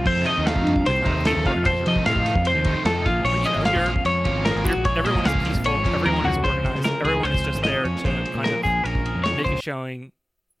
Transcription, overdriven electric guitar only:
\new Staff \with { instrumentName = "Overdriven electric guitar" } { \clef bass \time 4/4 \key bes \minor \tempo 4 = 150 r8 <c ees a ees'>8 <c ees a ees'>8 r4 <c ees a ees'>8 <c ees a ees'>8 r8 | r8 <c ees a ees'>8 <c ees a ees'>8 r4 <c ees a ees'>8 <c ees a ees'>8 r8 | r8 <bes, f bes des'>8 <bes, f bes des'>8 r4 <bes, f bes des'>8 <bes, f bes des'>8 r8 | r8 <bes, f bes des'>8 <bes, f bes des'>8 r4 <bes, f bes des'>8 <bes, f bes des'>8 r8 |
r1 | r1 | }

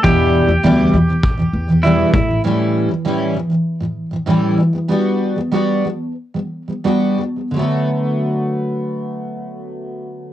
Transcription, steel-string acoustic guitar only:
\new Staff \with { instrumentName = "Steel-string acoustic guitar" } { \clef bass \time 4/4 \key d \major \tempo 4 = 95 <e, b, e g d' e'>8. <e, b, e>16 <e, b, e g d' e'>8 <e, b, e>16 <e, b, e>8 <e, b, e>8 <e, b, e>16 <e, b, e g d' e'>8 <a, e>16 <a, e>16 | <a, e g cis' e'>8. <a, e>16 <a, e g cis' e'>8 <a, e>16 <a, e>8 <a, e>8 <a, e>16 <a, e g cis' e'>8 <g b>16 <g b>16 | <g b d' fis'>8. <g b>16 <g b d' fis'>8 <g b>8 r16 <g b>8 <g b>16 <g b d' fis'>8 <g b>16 <g b>16 | <d fis a b fis'>1 | }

